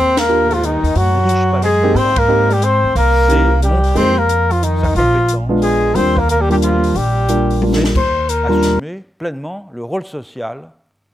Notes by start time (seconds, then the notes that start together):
Already playing: D#2 C4
0.00 C5
0.17 A#3 A#4, snare, ride
0.29 A#3 D4 F4 G4
0.51 F3 F4, open hi-hat
0.63 D#3 D#4, closed hi-hat
0.83 D#2, open hi-hat
0.95 F#2 F#3 F#4, open hi-hat
1.29 closed hi-hat
1.62 G#3 G#4, open hi-hat
1.83 A#3 C4 D#4 G4
1.95 G#2 C4 C5, open hi-hat
2.16 A#3 A#4, kick, ride
2.28 A#3 C4 D#4 G4
2.50 G3 G4, open hi-hat
2.62 C4 C5, closed hi-hat
2.84 D2
2.95 C2 A#3 A#4, open hi-hat
3.28 A#3 C#4 E4 G4, closed hi-hat
3.62 G3 G4, closed hi-hat
3.84 open hi-hat
3.94 F2 G#3 A#3 C4 D#4 G4 C5, open hi-hat
4.18 A#3 A#4
4.29 closed hi-hat
4.51 F3 F4, open hi-hat
4.62 D#3 D#4, closed hi-hat
4.83 kick, open hi-hat
4.95 A#1 F3 F4, open hi-hat
5.28 closed hi-hat
5.49 G#3 B3 D4 F4
5.62 G#3 G#4, open hi-hat
5.95 D#2 G3 A#3 C4 D4 F4 C5, open hi-hat
6.17 A#3 A#4, kick
6.29 A#3 A#4, closed hi-hat
6.41 G3 G4
6.50 G3 A#3 D4 F4 G4, open hi-hat
6.62 F3 F4, closed hi-hat
6.84 open hi-hat
6.94 A#1 G3 G4, open hi-hat
7.29 G3 A#3 D4 F4, closed hi-hat
7.50 open hi-hat
7.62 G3 A#3 D4 F4, high tom
7.73 snare
7.84 snare
7.95 D#2 C5, kick, crash
8.29 A#4, closed hi-hat
8.49 G3 A#3 D4 F4
8.62 snare, closed hi-hat